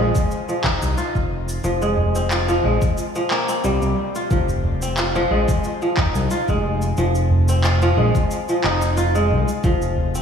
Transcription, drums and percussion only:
0.15 kick loud
0.15 shaker medium
0.31 shaker medium
0.49 shaker soft
0.64 kick loud
0.64 clap medium
0.64 udu medium
0.82 shaker medium
0.98 shaker medium
1.15 kick medium
1.15 shaker soft
1.49 shaker medium
1.64 shaker soft
1.82 shaker soft
1.97 udu medium
2.15 shaker medium
2.31 clap medium
2.31 shaker medium
2.49 shaker soft
2.82 kick medium
2.82 shaker medium
2.98 shaker medium
3.15 shaker soft
3.31 clap medium
3.49 shaker medium
3.64 shaker medium
3.82 shaker soft
4.15 shaker medium
4.31 kick loud
4.31 shaker soft
4.49 udu medium
4.49 shaker soft
4.63 udu medium
4.82 shaker medium
4.97 clap medium
4.97 shaker medium
5.15 shaker soft
5.48 kick medium
5.48 shaker medium
5.64 shaker medium
5.82 shaker soft
5.97 kick loud
5.97 clap medium
5.97 udu medium
6.15 shaker medium
6.31 shaker medium
6.48 kick medium
6.48 shaker soft
6.82 shaker medium
6.97 shaker medium
7.15 shaker soft
7.30 udu medium
7.48 shaker medium
7.64 clap medium
7.64 shaker soft
7.82 shaker soft
8.15 kick medium
8.15 shaker medium
8.31 shaker medium
8.49 shaker soft
8.64 clap medium
8.82 shaker medium
8.97 shaker medium
9.15 shaker soft
9.48 shaker medium
9.64 kick loud
9.64 shaker soft
9.81 udu medium
9.81 shaker soft
9.97 udu medium
10.15 shaker medium

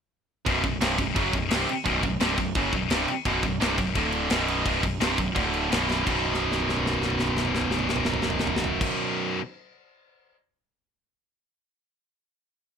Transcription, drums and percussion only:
0.46 kick loud
0.46 crash medium
0.64 kick loud
0.64 crash medium
0.81 snare loud
0.81 crash medium
0.98 kick medium
0.98 crash medium
1.16 kick loud
1.16 crash medium
1.33 kick medium
1.33 crash medium
1.51 snare loud
1.51 crash medium
1.69 crash medium
1.85 kick loud
1.85 crash medium
2.03 kick medium
2.03 crash medium
2.20 snare loud
2.20 crash medium
2.38 kick medium
2.38 crash medium
2.55 kick loud
2.55 crash medium
2.73 kick medium
2.73 crash medium
2.90 snare loud
2.90 crash medium
3.08 crash medium
3.25 kick loud
3.25 crash medium
3.43 kick medium
3.43 crash medium
3.61 snare loud
3.61 crash medium
3.78 kick medium
3.78 crash medium
3.95 kick loud
3.95 crash medium
4.12 crash medium
4.30 snare loud
4.30 crash medium
4.48 crash medium
4.66 kick loud
4.66 crash medium
4.83 kick medium
4.83 crash medium
5.01 snare loud
5.01 crash medium
5.18 kick medium
5.18 crash medium
5.36 kick loud
5.36 crash medium
5.54 crash medium
5.72 snare loud
5.72 crash medium
5.91 snare medium
6.07 kick loud
6.07 crash medium
6.25 floor tom soft
6.34 snare soft
6.42 floor tom soft
6.52 snare medium
6.60 floor tom medium
6.69 snare medium
6.76 floor tom medium
6.86 snare medium
6.93 floor tom medium
7.02 snare medium
7.10 floor tom medium
7.19 snare medium
7.27 floor tom medium
7.37 snare medium
7.45 floor tom medium
7.55 snare medium
7.61 floor tom medium
7.71 snare medium
7.79 floor tom medium
7.89 snare medium
7.96 floor tom medium
8.05 snare medium
8.14 floor tom medium
8.22 snare medium
8.30 floor tom medium
8.39 snare medium
8.47 floor tom medium
8.56 snare medium
8.64 floor tom medium
8.81 kick loud
8.81 crash medium

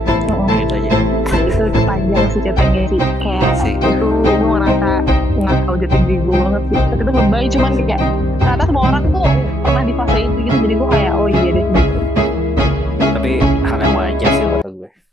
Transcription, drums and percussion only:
0.07 taiko medium
0.29 taiko low-mid soft
1.54 taiko low-mid medium
1.75 taiko medium
1.96 taiko low-mid medium
2.58 taiko medium
3.41 taiko medium
3.62 taiko low-mid soft
4.87 taiko low-mid medium
5.08 taiko medium
5.29 taiko low-mid medium
5.91 taiko medium
6.75 taiko medium
6.95 taiko low-mid soft
8.21 taiko low-mid medium
8.41 taiko low-mid medium
8.62 taiko low-mid medium
8.83 taiko high medium
9.04 taiko low loud
9.25 taiko medium
10.08 taiko medium
10.29 taiko low-mid soft
11.54 taiko low-mid medium
11.75 taiko medium
11.95 taiko low-mid medium
12.57 taiko medium
13.41 taiko medium
13.62 taiko low-mid soft

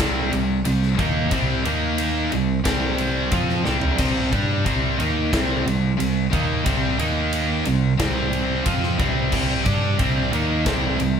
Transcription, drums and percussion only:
0.00 snare loud
0.00 ride loud
0.33 ride medium
0.65 ride loud
0.83 snare soft
0.99 kick loud
0.99 ride medium
1.31 kick loud
1.31 ride loud
1.65 ride medium
1.98 ride loud
2.32 ride medium
2.65 kick loud
2.65 snare loud
2.65 ride loud
2.98 ride medium
3.31 kick loud
3.31 ride loud
3.49 snare soft
3.65 snare medium
3.81 floor tom medium
3.98 kick loud
3.98 crash medium
3.98 ride medium
4.33 kick loud
4.33 ride medium
4.66 kick loud
4.66 ride medium
5.00 ride medium
5.33 kick loud
5.33 snare loud
5.33 ride loud
5.67 ride medium
6.00 ride loud
6.33 kick loud
6.33 ride medium
6.66 kick loud
6.66 ride loud
6.99 ride medium
7.33 ride loud
7.65 ride medium
7.99 kick loud
7.99 snare loud
7.99 ride loud
8.33 ride medium
8.66 kick loud
8.66 ride loud
8.83 snare soft
8.99 kick loud
8.99 ride medium
9.32 kick loud
9.32 crash loud
9.66 kick loud
9.66 ride medium
9.99 kick loud
9.99 ride medium
10.33 ride medium
10.66 kick loud
10.66 snare loud
10.66 ride loud
11.00 ride medium

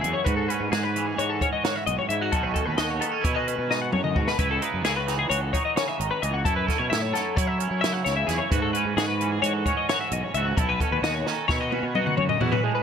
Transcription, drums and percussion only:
0.04 closed hi-hat medium
0.26 kick loud
0.26 closed hi-hat medium
0.50 closed hi-hat medium
0.73 snare loud
0.73 closed hi-hat medium
0.96 closed hi-hat medium
1.19 closed hi-hat medium
1.41 kick medium
1.41 closed hi-hat medium
1.64 snare loud
1.64 closed hi-hat medium
1.87 closed hi-hat medium
2.10 closed hi-hat medium
2.32 kick loud
2.32 closed hi-hat medium
2.55 kick medium
2.55 closed hi-hat medium
2.78 snare loud
2.78 closed hi-hat medium
3.02 closed hi-hat medium
3.24 kick loud
3.24 closed hi-hat medium
3.48 closed hi-hat medium
3.71 snare medium
3.92 mid tom medium
4.04 mid tom medium
4.16 kick medium
4.28 snare medium
4.39 kick loud
4.39 closed hi-hat medium
4.62 closed hi-hat medium
4.84 snare medium
4.84 closed hi-hat medium
5.08 snare soft
5.08 closed hi-hat medium
5.31 closed hi-hat medium
5.54 kick medium
5.54 closed hi-hat medium
5.77 snare loud
5.77 closed hi-hat medium
6.00 closed hi-hat medium
6.23 closed hi-hat medium
6.45 kick loud
6.45 closed hi-hat medium
6.69 kick medium
6.69 snare soft
6.69 closed hi-hat medium
6.92 snare loud
6.92 closed hi-hat medium
7.15 snare soft
7.15 closed hi-hat medium
7.37 kick loud
7.37 closed hi-hat medium
7.60 closed hi-hat medium
7.84 snare loud
7.84 closed hi-hat medium
8.06 snare soft
8.06 closed hi-hat medium
8.29 snare soft
8.29 closed hi-hat medium
8.52 kick loud
8.52 closed hi-hat medium
8.75 closed hi-hat medium
8.98 snare loud
8.98 closed hi-hat medium
9.21 closed hi-hat medium
9.43 closed hi-hat medium
9.66 kick medium
9.66 closed hi-hat medium
9.89 snare loud
9.89 closed hi-hat medium
10.11 closed hi-hat medium
10.34 closed hi-hat medium
10.57 kick loud
10.57 closed hi-hat medium
10.81 kick medium
10.81 closed hi-hat medium
11.04 snare loud
11.04 closed hi-hat medium
11.27 snare medium
11.49 kick loud
11.49 snare medium
11.72 high tom medium
11.95 mid tom medium
12.07 mid tom medium
12.17 mid tom medium
12.29 floor tom medium
12.41 floor tom medium
12.52 floor tom medium

